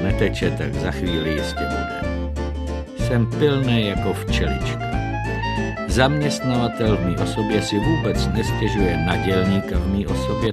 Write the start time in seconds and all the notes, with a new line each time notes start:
Already playing: D5
0.09 A1 C#3 E3 G3 A3 C#4 E4 G4 A4 C#5
0.41 A#1 C#3 E3 G3 A3 C#4 E4 G4 A4
0.61 A3 C#4 G4
0.73 C#2 C#3 E3 G3 A3 C#4 E4 G4 A4
0.94 A3 C#4 G4
1.06 D2 D3 F3 C4 D4 A4 C5
1.25 D5
1.37 D3 F3 C4 D4 A4 C5
1.56 C4 D4 A4 F5
1.70 D3 F3 C4 D4 A4
1.90 C4 D4 A4
2.02 D2 D3 F3 C4 D4 A4 D5
2.36 D3 F3 C4 D4 A4
2.55 C4 D4 A4
2.67 D3 F3 C4 D4 A4
2.86 C4 D4 A4
2.99 A#1 D3 F3 A#3 D4 A4 D5
3.19 F4
3.31 D3 F3 A#3 D4 A4
3.50 A#3 D4 A4 C5
3.62 D3 F3 A#3 D4 A4 D5
3.83 A#3 D4 A4 E5
3.95 G1 D3 F3 A#3 D4 G4 F5
4.16 A4
4.27 C2 D3 F3 A#3 D4 G4 D5
4.46 A#3 D4 G4 F5
4.60 A#1 D3 F3 A#3 D4 G4 E5
4.79 A#3 D4 G4 F5
4.92 A1 C#3 E3 G3 A3 C#4 E4 G4 A4 G5
5.13 G#5
5.24 C#3 E3 G3 A3 C#4 E4 G4 A4 A5
5.42 A3 C#4 G4 A#5
5.56 C#3 E3 G3 A3 C#4 G4 A4 A5
5.60 E4
5.76 A3 C#4 G4 E5
5.89 D2 D3 F3 A3 C4 D4 F4 A4
6.09 C5
6.21 D3 F3 A3 C4 D4 F4 A4 D5
6.39 D4 A4 E5
6.43 C4
6.54 D3 F3 A3 C4 D4 F4 A4 F5
6.73 C4 D4 A4 E5
6.85 A1 E3 G3 C4 E4 A4 D5
7.03 E5
7.17 E3 G3 C4 E4 A4 F5
7.36 E4 A4 A5
7.40 C4
7.50 E3 G3 C4 E4 A4 G5
7.69 C4 E4 A4 A5
7.82 A#1 D3 F3 A#3 D4 G4 A#5
8.03 D5
8.13 C2 D3 F3 A#3 D4 G4 F5
8.35 A#3 D4 G4 A5
8.45 A#1 D3 F3 A#3 D4 G4 A#5
8.65 D4 G4 A5
8.69 A#3
8.77 A1 C#3 E3 G3 A3 C#4 E4 G4 A4 G5
9.11 C#3 E3 G3 A3 C#4 E4 G4 A4
9.30 A3 C#4 G4 E5
9.44 C#3 E3 G3 A3 C#4 E4 G4 A4
9.62 A3 C#4 G4
9.74 D2 D3 F3 C4 D4 A4
10.07 C2 D3 F3 C4 D4 A4 C5
10.28 C4 D4 A4
10.39 A#1 D3 F3 C4 D4 A4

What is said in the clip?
neteče, tak za chvíli jistě bude. Jsem pilný jako včelička. Zaměstnavatel v mý osobě si vůbec nestěžuje na dělníka v mý osobě,